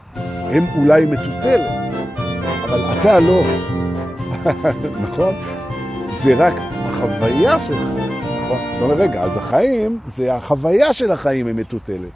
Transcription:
0.15 F2 C5 F5 F6, concert bass drum, snare, crash
0.40 C3 A3 C4 F4 A4
0.52 F5 A5 A6, snare
0.66 C2 C4, concert bass drum
0.91 C3 A3 C4 E4 F4 A4 E5 G5 G6, snare
1.15 F2 F4 C5 F5 F6, concert bass drum, snare
1.29 snare
1.41 C3 A3 C4 F4 A4 D5 F5 F6, snare
1.67 C2 D4, concert bass drum
1.91 C3 A3 C4 F4 A4 C5 E5 E6, snare
2.16 F2 A#3 A#4 D5 D6, concert bass drum, snare, crash
2.41 C3 E3 C4 E4 G4 A4 C5 C6
2.55 snare
2.67 F2 D4 A#4 D5 D6, concert bass drum
2.92 C3 E3 C4 E4 G4, snare
3.05 A4 C5 C6
3.17 F2 C4 G4 A#4 A#5, concert bass drum, snare
3.31 snare
3.42 C3 E3 C4 D4 E4 G4, snare
3.68 F2 C4, concert bass drum
3.93 C3 E3 C4 E4 G4, snare
4.06 D4 D5 D6
4.18 F2 C4 F4 C5 A5 C6, concert bass drum, snare, crash
4.43 C4 F4 A4, snare
4.57 snare
4.69 C2 D4, concert bass drum, snare
4.82 snare
4.94 C4 F4 A4 F5 F6, snare
5.19 F2 A3 D4 D5 D6, concert bass drum, snare
5.44 C4 F4 A4, snare
5.57 snare
5.69 C2 C4 C5 C6, concert bass drum, snare
5.95 C4 F4 A4
6.07 A#3 A#4 A#5
6.20 F2 A3 D#4 F4 A4 F5 A5, concert bass drum, snare
6.45 C4 D#4 F4, snare
6.57 G3 G4 G5, snare
6.70 C2 F3 D4 F4 F5, concert bass drum, snare
6.83 snare
6.95 C4 D#4 F4, snare
7.07 G3 G4 G5
7.19 F2 A3 C4 A4 A5, concert bass drum, snare
7.46 C4 D#4 F4, snare
7.57 A#3 A#4 A#5, snare
7.70 C2 C4 D#4 C5 C6, concert bass drum, snare
7.95 A3 C4 D#4 F4 A4 A5
8.09 C4 C5 C6
8.20 A#1 A#3 D4 A#4 F5 A#5, concert bass drum, snare, crash
8.47 A3 D4 F4, snare
8.60 snare
8.72 F2, concert bass drum, snare
8.85 snare
8.96 A3 D4 F4 F5 F6, snare
9.21 A#1 D4 F4 D5 D6, concert bass drum, snare
9.47 E4

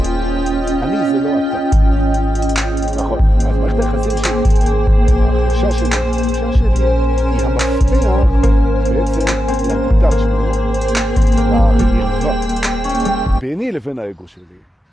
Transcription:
Already playing: D#1 C#4 F4 D#5 G5
0.04 closed hi-hat
0.46 closed hi-hat
0.68 closed hi-hat
1.72 G#1 A#3 G#4 C5, kick, closed hi-hat
2.14 closed hi-hat
2.35 closed hi-hat
2.42 closed hi-hat
2.49 closed hi-hat
2.56 clap, closed hi-hat
2.77 closed hi-hat
2.82 closed hi-hat
2.88 closed hi-hat
2.93 closed hi-hat
2.98 closed hi-hat
3.19 G#1, kick
3.40 closed hi-hat
3.82 closed hi-hat
4.03 closed hi-hat
4.10 closed hi-hat
4.17 closed hi-hat
4.24 clap, closed hi-hat
4.45 G#1, kick, closed hi-hat
4.50 closed hi-hat
4.56 closed hi-hat
4.61 closed hi-hat
4.66 closed hi-hat
4.87 G#1, kick
5.08 A#1 C#4 A#4 G#5, kick, closed hi-hat
5.50 closed hi-hat
5.71 closed hi-hat
5.78 closed hi-hat
5.85 closed hi-hat
5.92 clap, closed hi-hat
6.13 closed hi-hat
6.18 closed hi-hat
6.23 closed hi-hat
6.29 closed hi-hat
6.34 closed hi-hat
6.55 A#1, kick
6.76 closed hi-hat
7.18 closed hi-hat
7.39 closed hi-hat
7.60 clap, closed hi-hat
7.81 A#1, kick, closed hi-hat
7.88 closed hi-hat
7.95 closed hi-hat
8.02 closed hi-hat
8.23 A#1, kick
8.43 G#1 A#3 G#4 G5, kick, closed hi-hat
8.86 closed hi-hat
9.07 closed hi-hat
9.14 closed hi-hat
9.21 closed hi-hat
9.27 clap, closed hi-hat
9.48 C4, closed hi-hat
9.54 closed hi-hat
9.59 closed hi-hat
9.64 closed hi-hat
9.70 A#3, closed hi-hat
9.91 G#1, kick
10.11 A#3, closed hi-hat
10.53 closed hi-hat
10.74 closed hi-hat
10.81 closed hi-hat
10.88 closed hi-hat
10.95 clap, closed hi-hat
11.16 G#1 C4, kick, closed hi-hat
11.22 closed hi-hat
11.27 closed hi-hat
11.32 closed hi-hat
11.37 A#3, closed hi-hat
11.58 G#1, kick
11.79 D#1 G3 C#4 F4 D#5, kick, closed hi-hat
12.21 closed hi-hat
12.42 closed hi-hat
12.49 closed hi-hat
12.56 closed hi-hat
12.63 clap, closed hi-hat
12.84 C#4, closed hi-hat
12.89 closed hi-hat
12.95 closed hi-hat
13.00 closed hi-hat
13.05 G3, closed hi-hat
13.26 D#1, kick

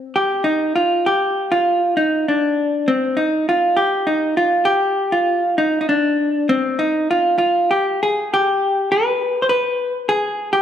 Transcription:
Already playing: C4
0.16 G4
0.44 D#4
0.76 F4
1.06 G4
1.52 F4
1.97 D#4
2.28 D4
2.88 C4
3.17 D#4
3.49 F4
3.77 G4
4.07 D#4
4.37 F4
4.65 G4
5.12 F4
5.58 D#4
5.81 D#4
5.89 D4
6.49 C4
6.79 D#4
7.11 F4
7.38 F4
7.71 G4
8.03 G#4
8.34 G4
8.92 B4
9.42 C5
9.49 B4
10.09 G#4
10.53 G4

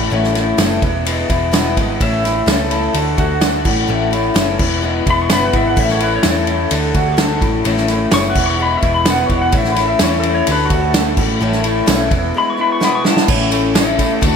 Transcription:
Already playing: A3 C#4 E4 F#4
0.10 A1 A2 E3 A3 C#4 E4
0.24 snare
0.34 A3 C#4 E4, snare, ride
0.57 F#1 A2 E3 A3 C#4 E4, snare, ride, tambourine
0.82 E1 E2 E3 G#3 B3 E4, kick, ride
1.05 E3 G#3 B3 E4, ride
1.28 E1 E3 G#3 B3 E4, kick, ride
1.52 E2 B2 E3 G#3 B3 E4, snare, ride, tambourine
1.76 G#1 E3 G#3 B3 E4, kick, ride
2.00 A1 A2 E3 A3 C#4 E4 E5, kick, ride
2.23 A3 C#4 E4, snare, ride
2.46 C#2 A2 E3 A3 C#4 E4 A4, snare, ride, tambourine
2.70 A3 C#4 E4 A4, ride
2.93 D2 D3 A3 D4 F#4, ride
3.17 D2 A3 D4 F#4, kick, ride
3.41 D3 A3 D4 F#4, snare, ride, tambourine
3.64 A1 A2 A3 C#4 E4, kick, crash
3.88 A1 A2 E3 A3 C#4 E4
4.11 A3 C#4 E4, ride
4.34 F#1 A2 E3 A3 C#4 E4, snare, ride, tambourine
4.58 E1 E2 E3 G#3 B3 E4, kick, crash
4.81 E3 G#3 B3 E4
5.05 E1 E3 G#3 B3 E4, kick, ride
5.10 B5
5.22 C#6
5.29 F#1 E2 B2 E3 G#3 B3 E4 B5, snare, ride, tambourine
5.45 F#5
5.53 G#1 E3 G#3 B3 E4 E5, kick, ride
5.67 F#5
5.76 A1 A2 E3 A3 C#4 E4, kick, crash
5.80 E5
5.88 C#5, snare
5.99 A3 C#4 E4, ride
6.04 B4
6.16 C#5
6.23 E2 A2 E3 A3 C#4 E4, snare, ride, tambourine
6.28 A4
6.46 A3 C#4 E4, ride
6.70 D2 D3 A3 D4 F#4, ride
6.94 D2 A3 D4 F#4, kick, ride
7.17 D3 A3 D4 F#4, snare, ride, tambourine
7.41 A1 A2 C#4 E4, kick, ride
7.45 A3
7.64 A1 A2 E3 A3 C#4 E4, ride
7.77 snare
7.87 A3 C#4 E4, snare, ride
8.11 F#1 A2 E3 A3 C#4 E4 C#6, snare, ride, tambourine
8.30 F#5
8.34 E1 E2 E3 G#3 B3 E4, kick, crash
8.46 C#6
8.57 E3 G#3 B3 E4
8.62 B5
8.77 E4 E5
8.82 E1 E3 G#3 B3, kick, ride
8.94 B5
9.05 E2 B2 E3 G#3 B3 E4, snare, ride, tambourine
9.10 F#5
9.26 E1 B3 E4 C#5, kick, ride
9.30 E3 G#3
9.42 F#5
9.52 A1 A2 E3 A3 C#4 E4, kick, ride
9.57 E5
9.64 snare
9.72 E4 B4
9.76 A3 C#4, snare, ride
9.88 E5
9.99 E2 A2 E3 A3 C#4 E4, snare, ride, tambourine
10.03 C#5
10.20 E4 A4, ride
10.24 A3 C#4
10.35 C#5
10.46 D2 D3 A3 D4 F#4, ride
10.52 B4
10.65 F#4
10.70 D2 A3 D4 F#4, kick, ride
10.81 A4
10.94 D3 A3 D4 F#4, snare, ride, tambourine
11.17 A1 A2 A3 C#4 E4, kick, crash
11.40 A1 A2 E3 A3 C#4 E4
11.52 snare
11.63 A3 C#4 E4, ride
11.86 B1 A2 E3 A3 C#4 E4, snare, ride, tambourine
12.11 E1 E2 E3 G#3 B3 E4, kick, ride
12.34 E3 G#3 B3 E4
12.38 B5
12.50 C#6
12.57 E3 G#3 B3 E4
12.61 B5
12.72 C#6
12.80 E2 B2 E3 G#3 B3 E4, snare
12.85 B5
12.95 C#6
13.04 E3 G#3 B3 E4 A5, snare
13.17 snare
13.27 A1 A2 E3 A3 C#4 E4, kick, crash
13.51 A3 C#4 E4, ride, tambourine
13.74 E3 A3 C#4 E4, snare, ride, tambourine
13.98 A3 C#4 E4, kick, ride, tambourine
14.21 D2 D3 A3 D4 F#4, kick, ride, tambourine

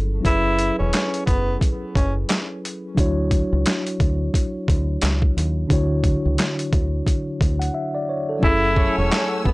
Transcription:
Already playing: G1 F#3 C#4 E4 G#4 A4
0.21 F#3 C#4 E4
0.25 F#1 E4 G#4 B4, kick, closed hi-hat
0.59 closed hi-hat
0.79 E1 C#4
0.93 snare, clap, closed hi-hat
1.14 closed hi-hat
1.26 F#1 B3, kick, closed hi-hat
1.61 kick, closed hi-hat
1.96 F#1 C#4, kick, closed hi-hat
2.29 snare, clap, closed hi-hat
2.65 closed hi-hat
2.95 D2 F#3 D4 E4, kick, closed hi-hat
2.99 F#4 C#5
3.31 kick, closed hi-hat
3.53 C#2
3.66 snare, clap, closed hi-hat
3.87 closed hi-hat
4.00 D2, kick, closed hi-hat
4.34 kick, closed hi-hat
4.68 D2, kick, closed hi-hat
5.01 C#2, snare, clap, closed hi-hat
5.22 kick
5.37 D#2, closed hi-hat
5.67 D2 D3 D4 E4, kick, closed hi-hat
5.72 F#4 C#5
6.04 kick, closed hi-hat
6.25 C#2
6.38 snare, clap, closed hi-hat
6.59 closed hi-hat
6.73 D2, kick, closed hi-hat
7.07 kick, closed hi-hat
7.41 D2, kick, closed hi-hat
7.59 F#5, closed hi-hat
7.74 E5
7.95 D5
8.09 C#5
8.29 A4
8.39 F#3 C#4 E4, kick
8.43 F#1 A3 E4 G#4 A4 F#5 G#5 E6
8.76 C#4 A4 C#5, kick
8.98 E1 C#4
9.12 snare, clap
9.45 F#1 B3, kick

